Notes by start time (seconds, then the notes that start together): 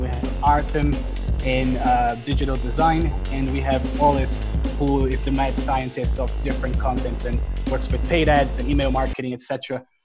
Already playing: C#2
0.13 ride
0.22 F#1, snare, ride
0.46 F#1, kick, ride
0.58 snare
0.69 ride
0.82 kick
0.92 snare, ride
1.16 ride
1.28 kick
1.39 ride
1.52 ride
1.62 snare, open hi-hat
1.75 ride
1.85 snare, ride
2.09 ride
2.31 F#1, kick, ride
2.44 ride
2.55 ride
2.79 snare, ride
2.91 snare
3.01 kick, ride
3.25 ride
3.48 C#2, ride
3.72 snare, ride
3.84 G#1, snare, ride
3.94 snare, ride
4.01 snare, ride
4.07 C#2, snare, ride
4.13 snare, ride
4.18 G#1, kick, ride
4.31 snare
4.42 ride
4.54 kick
4.64 snare, ride
4.87 ride
5.01 kick
5.11 ride
5.24 ride
5.34 snare, open hi-hat
5.47 ride
5.58 snare, ride
5.80 ride
6.04 G#1, kick, ride
6.16 ride
6.27 ride
6.50 snare, ride
6.64 snare
6.74 kick, ride
6.97 snare, ride
7.20 F#1, ride
7.33 kick
7.56 ride
7.66 G#1, snare, ride
7.90 G#1, kick, ride
8.03 snare
8.13 ride
8.27 kick
8.35 snare, ride
8.59 ride
8.73 kick
8.82 ride
8.95 ride
9.06 snare, open hi-hat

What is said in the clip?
We have Artem in uh, digital design, and we have Olis, who is the mad scientist of different contents and works with paid ads and email marketing, etc